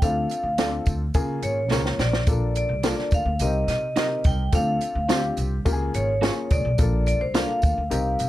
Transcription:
0.02 upright bass D2, upright piano C4 D4 E4 A4, vibraphone F5, kick, closed hi-hat, tambourine
0.09 upright piano F4
0.29 closed hi-hat, tambourine
0.43 upright bass D2
0.58 clean electric guitar C4 F4 A4 D5, upright piano C4 D4 F4 A4, snare, closed hi-hat, tambourine
0.86 upright bass D2, kick, closed hi-hat, tambourine
1.14 upright bass C#3, upright piano A#3 C#4 F4 G#4, kick, closed hi-hat, tambourine
1.42 upright bass G#1, vibraphone C#5, closed hi-hat, tambourine
1.70 upright bass C#2, clean electric guitar A#3 F4 G#4 C#5, upright piano A#3 C#4 F4 A#4, snare, tambourine
1.85 snare
1.99 upright bass A#1, vibraphone D5, snare, tambourine
2.13 snare
2.27 upright bass A#1, upright piano A#3 D4 F4 A4, kick, closed hi-hat, tambourine
2.55 vibraphone D5, closed hi-hat, tambourine
2.69 upright bass C2
2.83 clean electric guitar A#3 F4 A4 D5, upright piano A#3 D4 F4 A4, snare, closed hi-hat, tambourine
2.99 snare
3.11 upright bass D2, vibraphone F5, kick, closed hi-hat, tambourine
3.25 upright bass D2
3.39 upright bass C2, upright piano C4 D#4 G4 A#4, vibraphone D#5, closed hi-hat, tambourine
3.68 upright bass C3, vibraphone D#5, snare, closed hi-hat, tambourine
3.96 upright piano C4 D#4 G4 A#4, clean electric guitar D#4 G4 A#4 D#5, snare, closed hi-hat, tambourine
4.24 upright bass C2, vibraphone G5, kick, closed hi-hat, tambourine
4.52 upright bass D2, upright piano C4 D4 F4 A4, vibraphone F5, kick, closed hi-hat, tambourine
4.81 closed hi-hat, tambourine
4.95 upright bass D2
5.08 upright piano C4 D4 F4 F#4, clean electric guitar C4 F4 A4 D5, snare, closed hi-hat, tambourine
5.15 upright piano G4
5.37 upright bass C2, closed hi-hat, tambourine
5.65 upright bass C#2, upright piano A#3 C#4 F4 G4, kick, closed hi-hat, tambourine
5.73 upright piano G#4
5.94 upright bass G#1, vibraphone C#5, closed hi-hat, tambourine
6.21 clean electric guitar A#3 F4 G#4 C#5, upright piano A#3 C#4 E4 G#4, snare, closed hi-hat, tambourine
6.28 upright piano F4
6.50 upright bass C#2, vibraphone D5, kick, closed hi-hat, tambourine
6.65 upright bass B1
6.78 upright bass A#1, upright piano A#3 D4 F4 A4, kick, closed hi-hat, tambourine
7.06 vibraphone D5, closed hi-hat, tambourine
7.21 upright bass C2, vibraphone C5
7.34 upright piano A#3 D4 F4 A4, clean electric guitar D4 F4 A4 D5, vibraphone F5, snare, closed hi-hat, tambourine
7.62 upright bass D2, kick, closed hi-hat, tambourine
7.78 upright bass D2
7.90 upright bass C2, upright piano C4 D#4 G4 A#4, closed hi-hat, tambourine
8.19 upright bass C3, closed hi-hat, tambourine

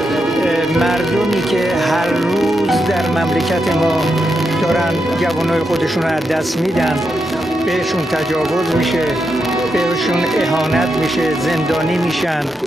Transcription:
Already playing: felt piano B1 D#4 F#4 C#5 D#5, cello G#4, violin section A#4
0.10 felt piano C#4
0.43 felt piano D#4
0.75 felt piano B1 B4, cello F#4
1.09 felt piano A#2, cello E4
1.42 cello D#4, felt piano F#4
1.73 felt piano D#4 D#5
2.08 felt piano C#4
2.41 felt piano D#4
2.69 violin section B4, felt piano F#5
2.73 felt piano F#2, cello B3
3.05 felt piano E4
3.38 felt piano F#4
3.68 cello C#4, felt piano E4 E5
4.03 felt piano D#3, cello D#4
4.36 cello C#4, felt piano E4
4.70 felt piano F#2 C#5, cello C#4
5.05 felt piano B3
5.38 felt piano F#4
5.72 felt piano E4 B4, cello G#4
6.05 felt piano D#4, cello F#4
6.40 felt piano E4, cello E4
6.73 felt piano E2 D#5, cello B3, violin section G#4
7.06 felt piano E4, violin section F#4
7.40 violin section F#4, felt piano F#4
7.74 felt piano E4 C#5, cello F#4
8.09 cello E4, felt piano D#5
8.42 felt piano E4, cello G#4
8.72 felt piano B1 B4, violin section D#4, cello F#4
9.07 violin section E4, cello E4, felt piano D#5
9.40 cello D#4, felt piano F#4, violin section F#4
9.72 felt piano D#4, violin section F#4, cello F#4
10.05 felt piano C#4, violin section E4
10.37 violin section D#4, felt piano D#4
10.69 felt piano B1 D#5, violin section F#4, cello G#4
11.03 felt piano D#4, cello F#4
11.36 cello E4, felt piano F#4
11.70 cello D#4, felt piano D#4 C#5, violin section G#4
12.04 felt piano C#4, cello F#4, violin section F#4

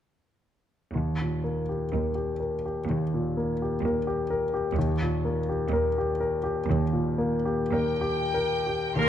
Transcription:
0.95 cello section D#2, grand piano D#2
1.22 grand piano A#2
1.44 grand piano A#3
1.69 grand piano G4
1.92 cello section D#2, grand piano A#4
2.15 grand piano G4
2.40 grand piano A#4
2.66 grand piano G4
2.89 cello section D#2, grand piano D#2
3.14 grand piano A#2
3.37 grand piano A#3
3.62 grand piano G4
3.83 cello section D#2, grand piano A#4
4.07 grand piano G4
4.30 grand piano A#4
4.54 grand piano G4
4.75 cello section D#2, grand piano D#2
5.02 grand piano A#2
5.25 grand piano A#3
5.49 grand piano G4
5.71 cello section D#2, grand piano A#4
5.98 grand piano G4
6.21 grand piano A#4
6.44 grand piano G4
6.69 cello section D#2, grand piano D#2
6.93 grand piano A#2
7.18 grand piano A#3
7.45 grand piano G4
7.72 cello section D#2, grand piano A#4, violin section G5
8.01 grand piano G4
8.34 grand piano A#4
8.67 grand piano G4
8.96 grand piano D#2, cello section D#3, viola section A#3 A#4, violin section C6

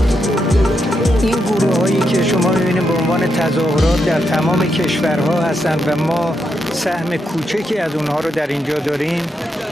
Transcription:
Already playing: synth keys D3 F3 G3 A#3 D4, string machine F3 A#3 G4 D5
0.11 shaker
0.23 shaker
0.38 cross-stick, shaker
0.51 kick, shaker
0.65 cross-stick, shaker
0.78 shaker
0.92 cross-stick, shaker
1.05 kick, shaker
1.19 shaker
1.33 cross-stick, shaker
1.47 shaker
1.58 synth keys C3 F3 G#3 A#3 D#4, string machine D#3 A#3 G#4 C5, shaker
1.74 shaker
1.87 shaker
2.01 cross-stick, shaker
2.14 shaker
2.29 shaker
2.42 shaker
2.56 cross-stick, shaker
3.75 synth keys D#3 F3 G3, string machine D#3 G3 F4 D5, kick, crash
3.80 synth keys A#3 D4
4.60 cross-stick

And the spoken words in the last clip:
این گروه هایی که شما می‌بینید به عنوان تظاهرات در تمام کشورها هستند و ما سهم کوچکی از اونها رو در اینجا داریم.